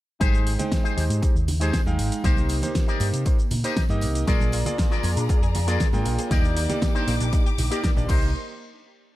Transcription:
0.20 G#1 G#3 D#4 G4 G#4 C5 G5, kick, closed hi-hat, tambourine, high conga, cabasa
0.34 tambourine, high conga, cabasa
0.47 open hi-hat, tambourine
0.59 G#3 D#4 C5 G5, closed hi-hat, tambourine, low conga, cabasa
0.72 kick, snare, closed hi-hat, tambourine, cabasa
0.84 D#4 G4 G#4 C5, tambourine, cabasa
0.97 D#2 G#3 D#4 G4 C5, open hi-hat, tambourine
1.10 G#2, closed hi-hat, tambourine, cabasa
1.22 G#3 D#4 G4 C5, muted clean electric guitar stroke, muted picked electric bass stroke, kick, closed hi-hat, tambourine, cabasa
1.35 D#2, muted clean electric guitar stroke, tambourine, cabasa
1.48 open hi-hat, tambourine, low conga
1.60 G#3 D#4 G4 G#4 C5, closed hi-hat, tambourine, cabasa
1.73 kick, snare, closed hi-hat, tambourine, cabasa
1.86 D#2 G#3 D#4 F5 G5, tambourine, high conga, cabasa
1.98 G#1, muted clean electric guitar stroke, open hi-hat, tambourine
2.11 closed hi-hat, tambourine, cabasa
2.24 C2 A#3 D#4 G4 A#4 C5, kick, closed hi-hat, tambourine, high conga, cabasa
2.37 tambourine, high conga, cabasa
2.49 open hi-hat, tambourine
2.62 A#3 D#4 G4 C5, snare, closed hi-hat, tambourine, low conga, cabasa
2.75 kick, snare, closed hi-hat, tambourine, cabasa
2.87 D#4 G4 A#4 D5, tambourine, cabasa
3.00 G2 A#3 D#4 G4 C5, open hi-hat, tambourine
3.13 C3, closed hi-hat, tambourine, cabasa
3.25 A#3 D#4 G4 C5, muted clean electric guitar stroke, kick, closed hi-hat, tambourine, cabasa
3.38 muted clean electric guitar stroke, tambourine, cabasa
3.51 A#2, open hi-hat, tambourine, low conga
3.64 A#3 D#4 G4 A#4 C5 D#5, closed hi-hat, tambourine, cabasa
3.77 kick, snare, closed hi-hat, tambourine, cabasa
3.89 G2 A#3 D#4 G4 D#5, tambourine, cabasa
4.01 C2, muted clean electric guitar stroke, open hi-hat, tambourine
4.15 closed hi-hat, tambourine, cabasa
4.27 A#1 A#3 F4 G#4 A#4 D5 A#5, kick, closed hi-hat, tambourine, high conga, cabasa
4.40 D4, tambourine, high conga, cabasa
4.52 F4, open hi-hat, tambourine
4.65 A#3 F4 G#4 D5, closed hi-hat, tambourine, low conga, cabasa
4.78 F4, kick, snare, closed hi-hat, tambourine, cabasa
4.91 D4 F4 G#4 A#4 D5, tambourine, cabasa
5.03 F2 A#3 F4 G#4 D5, open hi-hat, tambourine
5.16 A#2 D4, closed hi-hat, tambourine, cabasa
5.29 A#3 F4 G#4 D5, muted clean electric guitar stroke, muted picked electric bass stroke, kick, closed hi-hat, tambourine, cabasa
5.41 F2 G#4, muted clean electric guitar stroke, tambourine, cabasa
5.55 F4, open hi-hat, tambourine, low conga
5.67 A#3 D4 F4 G#4 A#4 D5, closed hi-hat, tambourine, cabasa
5.80 A#3, kick, snare, closed hi-hat, tambourine, cabasa
5.93 G#2 A#3 D4 F4 G#4 G5, tambourine, high conga, cabasa
6.05 A#1 F4, open hi-hat, tambourine
6.18 G#4, closed hi-hat, tambourine, cabasa
6.30 D#2 A#3 D#4 G4 A#4 D5 D6, kick, closed hi-hat, tambourine, high conga, cabasa
6.44 D4, tambourine, high conga, cabasa
6.57 D#4, open hi-hat, tambourine
6.69 A#3 D#4 G4 D5, snare, closed hi-hat, tambourine, low conga, cabasa
6.82 D#4, kick, snare, closed hi-hat, tambourine, cabasa
6.94 D4 D#4 G4 A#4 C5, tambourine, cabasa
7.07 A#1 A#3 D#4 G4 D5, open hi-hat, tambourine
7.20 A#1 D4, closed hi-hat, tambourine, cabasa
7.32 A#3 D#4 G4 D5, muted clean electric guitar stroke, kick, closed hi-hat, tambourine, cabasa
7.45 G4, muted clean electric guitar stroke, tambourine, cabasa
7.58 A#1 D#4, open hi-hat, tambourine, low conga
7.70 A#3 D#4 G4 A#4 D5, closed hi-hat, cabasa
7.83 A#4, kick, snare, closed hi-hat, tambourine, cabasa
7.96 A#1 A#3 D4 D#4 G4 D5, tambourine, cabasa
8.08 C2 A#3 D#4 G4 A#4 C5 D#5 C6, kick, crash, tambourine
8.22 tambourine

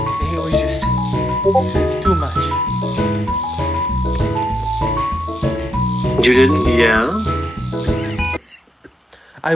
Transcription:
0.06 C#6, short guiro
0.21 E2, high conga, long guiro
0.36 E4 A4 C#5
0.52 C#2 E4 A4 D#5, high conga, short guiro
0.67 short guiro
0.82 B1 B5, high conga, long guiro
0.98 G#5
1.13 D#4 F#4 B4 B5, high conga, short guiro
1.29 B5, short guiro
1.44 F#2, high conga, long guiro
1.59 D#4 F#4 B4
1.74 D#2 D#4 F#4 G#4, high conga, short guiro
1.90 short guiro
2.05 E2 E6, high conga, long guiro
2.20 D#6
2.35 E4 G#4 B4 E6, high conga, short guiro
2.51 B5, short guiro
2.66 B1, high conga, long guiro
2.82 E4 G#4 C#5
2.97 G#2 E4 G#4 B4, high conga, short guiro
3.12 short guiro
3.27 E2 B5, high conga, long guiro
3.44 G#5
3.58 E4 G#4 C#5 B5, high conga, short guiro
3.74 B5, short guiro
3.89 B1, high conga, long guiro
4.04 E4 G#4 B4
4.19 G#2 E4 G#4 B4, high conga, short guiro
4.35 A5, short guiro
4.50 A1, high conga, long guiro
4.66 A5
4.81 E4 A4 C#5 B5, high conga, short guiro
4.97 C#6, short guiro
5.12 E2, high conga, long guiro
5.27 E4 A4 E5
5.42 C#2 E4 A4 C#5, high conga, short guiro
5.58 short guiro
5.73 B1 B5, high conga, long guiro
6.04 D#4 F#4 B4, high conga, short guiro
6.19 short guiro
6.34 F#2 B5, high conga, long guiro
6.49 D#4 F#4 B4 C#6
6.65 D#2 D#4 F#4 B4, high conga, short guiro
6.80 B5, short guiro
6.95 E2 D#6, high conga, long guiro
7.11 E6
7.26 E4 G#4 B4 E6, high conga, short guiro
7.42 short guiro
7.57 B1, high conga, long guiro
7.72 E4 G#4 B4
7.87 G#2 E4 G#4 B4, high conga, short guiro
8.03 short guiro
8.18 E2 B4 G#5, high conga, long guiro
8.33 E4 G#4 B4

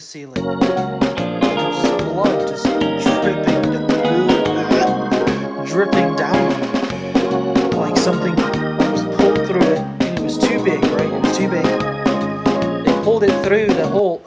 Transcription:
0.36 F#1 F#3 A#3 C#4 A#4, kick, closed hi-hat
0.61 A#3 C#4 F#4 C#5, snare, closed hi-hat
0.68 A#3 C#4 F#4 C#5
0.76 C#2 F#5, closed hi-hat
1.01 C#5, kick, snare, closed hi-hat
1.17 A#1 A#2 F3 A#3 C#4 D4 G#4, kick, closed hi-hat
1.24 D4
1.41 G#3 A#3 F4 G#4 D5, snare, closed hi-hat
1.50 A#3 F4 G#4 F5
1.57 D2 D4 A#4, closed hi-hat
1.83 A#3 F4 G#4 D5, snare, closed hi-hat
1.92 A#3 F4 G#4 D5
1.99 D#2 D#3 G3 A#3 D#4 A#4, kick, closed hi-hat
2.24 A#3 D#4 G4 D#5, snare, closed hi-hat
2.33 A#3 D#4 G4 D#5
2.40 A#1, closed hi-hat
2.65 A#3 D#4 G4 F5, kick, snare, closed hi-hat
2.74 A#3 D#4 G4 D#5
2.81 G1 C#4 A#4, kick, closed hi-hat
3.06 A#3 D#4 G4 C#5, snare, closed hi-hat
3.15 A#3 D#4 G4 D#5
3.22 D#2 G3 D#4, closed hi-hat
3.47 C#2 A#3 D#4 G4 D#5, snare, closed hi-hat
3.55 A#3 D#4 G4 C#5
3.63 D#2 D#3 G#3 B3 D#4 B4, kick, closed hi-hat
3.89 B3 D#4 G#4 D#5, snare, closed hi-hat
3.98 B3 D#4 G#4 F5
4.04 D#2 B3 G#4, closed hi-hat
4.29 B3 C#4 D#4 G#4 A#4 D#5, kick, snare, closed hi-hat
4.40 B3 D#4 G#4 D#5
4.45 G#1 G#2 G#3 A#3 D#4 F#4 C5, kick, closed hi-hat
4.71 C4 F#4 G#4 D#5, snare, closed hi-hat
4.80 C4 F#4 G#4 F#5
4.87 C2, closed hi-hat
5.12 C4 F#4 G#4 D#5, snare, closed hi-hat
5.21 C4 F#4 G#4 A#4
5.27 C#2 G#3 C#4 F4 C#5, kick, snare, crash
5.93 C#2 C#4 F4 G#4 F5, kick, snare
6.33 C#2 C#4 F4 G#4 F5, kick, snare, crash
6.49 snare
6.62 snare
6.74 snare
6.83 snare
6.90 F#1 F#3 A#3 C#4, kick, crash
7.14 A#3 C#4 F4 F#4 C#5, snare, closed hi-hat
7.22 A#3 C#4 F#4 C#5
7.30 C#2 A#3 C#4 F#4, closed hi-hat
7.55 A#3 C#4 F#4 C#5, kick, snare, closed hi-hat
7.64 A#3 C#4 F#4 A#4
7.71 A#1 A#2 F3 G#3 D4 F4 G#4, kick, closed hi-hat
7.96 G#3 D4 F4 A#4, snare, closed hi-hat
8.12 D2 A#4, closed hi-hat
8.37 G#3 D4 F4 G4 A#4 D#5, kick, snare, closed hi-hat
8.54 D#2 D#3, kick, closed hi-hat
8.78 G3 A#3 D#4 A#4, snare, closed hi-hat
8.86 G3 A#3 D#4 A#4
8.95 A#1, closed hi-hat
9.18 G3 A#3 D#4 A#4, kick, snare, closed hi-hat
9.27 G3 A#3 D#4 A#4
9.35 C#2 G3 A#3 D#4, kick, closed hi-hat
9.59 G3 A#3 D#4 C#5, snare, closed hi-hat
9.76 C#2 G5, closed hi-hat
10.00 D#5, kick, snare, closed hi-hat
10.16 D#2 D#3 G#3 B3 D#4, kick, closed hi-hat
10.42 G#3 B3 D#4 F4 B4, snare, closed hi-hat
10.50 G#3 B3 D#4 B4
10.57 B1 B3 D#4 F#4, closed hi-hat
10.82 G#3 B3 D#4 A#4, kick, snare, closed hi-hat
10.90 G#3 B3 D#4 A#4
10.98 G#1 G#2 F#3 A#3 C4 D#4 G#4, kick, closed hi-hat
11.24 G#3 D#4 F#4 C5, snare, closed hi-hat
11.37 C2 A#4, closed hi-hat
11.64 G#3 D#4 F#4 G#4 C5 D#5, kick, snare, closed hi-hat
11.80 C#2 C#3, kick, closed hi-hat
12.05 G#3 C#4 F4 C#5, snare, closed hi-hat
12.14 G#3 C#4 F4 C#5
12.21 G#1, closed hi-hat
12.46 F3 G#3 C#4 F4 G#4, kick, snare, closed hi-hat
12.55 G#3 C#4 F4 C#5
12.62 A#1, kick, closed hi-hat
12.87 G#3 C#4 F4 B4, snare, closed hi-hat
13.02 G#1, closed hi-hat
13.28 G#3 C#4 F4 C#5, kick, snare, closed hi-hat
13.44 F#1, kick, closed hi-hat
13.69 A#3 C#4 F4 F#4 C#5, snare, closed hi-hat
13.78 A#3 C#4 F#4 C#5
13.84 C#2 A#3 C#4 F#4, closed hi-hat

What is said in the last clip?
ceiling, and there was just blood just dripping, do- uh, dripping down on me, like something was pulled through it, and it was too big. Right, it was too big. They pulled it through the hole.